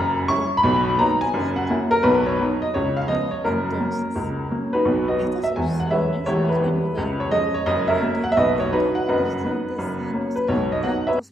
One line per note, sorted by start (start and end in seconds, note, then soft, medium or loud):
0.00 0.23 F#1 medium
0.00 0.23 F#2 medium
0.00 0.28 A#5 loud
0.28 0.48 F#3 medium
0.28 0.48 C#4 medium
0.28 0.49 E4 medium
0.28 0.58 C#6 loud
0.57 0.99 B5 loud
0.63 0.93 B1 medium
0.63 0.94 B2 loud
0.98 1.18 F#3 medium
0.98 1.19 B3 medium
0.98 1.19 D#4 medium
0.98 1.22 A#5 loud
1.21 1.57 G#5 loud
1.34 1.64 F#1 medium
1.34 1.64 F#2 medium
1.56 1.69 F#5 loud
1.69 1.89 F#3 medium
1.69 1.89 A#3 medium
1.69 1.89 E4 medium
1.91 2.04 A#4 loud
2.03 2.34 B1 medium
2.03 2.34 B2 medium
2.03 2.27 B4 loud
2.26 2.62 C#5 medium
2.40 2.59 F#3 medium
2.40 2.59 B3 medium
2.40 2.60 D#4 medium
2.62 2.74 D#5 medium
2.74 3.05 C#2 medium
2.74 3.05 C#3 medium
2.74 2.97 C#5 medium
2.97 3.09 F5 loud
3.08 3.28 F3 soft
3.08 3.28 B3 medium
3.08 3.29 C#4 medium
3.08 3.32 D#5 loud
3.31 3.44 C#5 medium
3.44 3.75 F#1 medium
3.44 3.75 F#2 medium
3.44 4.50 A#4 medium
3.79 3.99 F#3 medium
3.79 3.99 A#3 medium
3.79 4.00 C#4 medium
4.15 4.45 C#2 medium
4.15 4.45 C#3 medium
4.50 4.70 F#3 soft
4.50 4.70 A#3 soft
4.50 4.70 C#4 medium
4.73 5.06 D#4 medium
4.73 5.07 F#4 medium
4.73 5.07 B4 medium
4.85 5.15 B1 medium
4.85 5.15 B2 medium
5.08 5.41 F#4 medium
5.08 5.41 B4 medium
5.08 5.43 D#5 medium
5.21 5.41 F#3 soft
5.21 5.41 B3 medium
5.43 5.56 E5 medium
5.56 5.86 E1 medium
5.56 5.86 E2 medium
5.56 5.79 G#5 medium
5.80 5.91 F#5 medium
5.91 6.11 E3 soft
5.91 6.11 G#3 soft
5.91 6.11 C#4 soft
5.91 6.24 B4 medium
5.91 6.24 C#5 medium
5.91 6.26 E5 medium
6.26 6.56 E1 medium
6.26 6.56 E2 medium
6.26 6.48 E4 medium
6.26 6.48 G4 medium
6.26 6.49 C#5 loud
6.49 7.16 E4 soft
6.49 7.16 G4 medium
6.49 7.19 B4 medium
6.61 6.80 E3 medium
6.61 6.81 G3 medium
6.61 6.81 B3 medium
6.97 7.27 C#2 medium
6.97 7.27 C#3 medium
7.20 7.32 C#5 loud
7.31 7.51 F3 medium
7.31 7.51 G#3 medium
7.31 7.52 C#4 medium
7.31 7.55 D#5 loud
7.54 7.67 C#5 loud
7.66 7.97 F#1 medium
7.66 7.96 F#2 medium
7.66 7.90 D#5 loud
7.88 8.22 A#4 medium
7.88 8.22 C#5 medium
7.88 8.24 E5 loud
8.01 8.21 F#3 medium
8.01 8.21 A#3 medium
8.01 8.21 C#4 medium
8.24 8.30 F#5 loud
8.32 8.38 E5 loud
8.37 8.67 B1 medium
8.37 8.67 B2 medium
8.37 8.59 F#4 medium
8.37 8.59 B4 medium
8.37 8.60 D#5 loud
8.60 8.72 C#5 loud
8.72 8.92 F#3 soft
8.72 8.92 B3 soft
8.72 8.94 D#4 medium
8.72 8.94 F#4 medium
8.72 8.96 B4 medium
8.95 9.07 F#5 loud
9.08 9.38 F#1 medium
9.08 9.38 F#2 medium
9.08 10.10 B4 medium
9.08 10.10 D#5 medium
9.08 10.14 F#5 medium
9.44 9.63 F#3 soft
9.44 9.63 B3 soft
9.44 9.64 D#4 soft
9.78 10.08 F#1 medium
9.78 10.08 F#2 medium
10.13 10.32 F#3 soft
10.13 10.33 A#3 soft
10.13 10.33 C#4 medium
10.36 10.48 B4 medium
10.48 10.78 B1 medium
10.48 10.78 B2 medium
10.48 10.71 C#5 loud
10.72 10.84 D#5 medium
10.83 11.03 F#3 soft
10.83 11.04 B3 soft
10.83 11.04 D#4 medium
10.83 11.07 F#5 loud
11.07 11.20 B4 medium
11.07 11.20 C#5 medium
11.07 11.20 E5 medium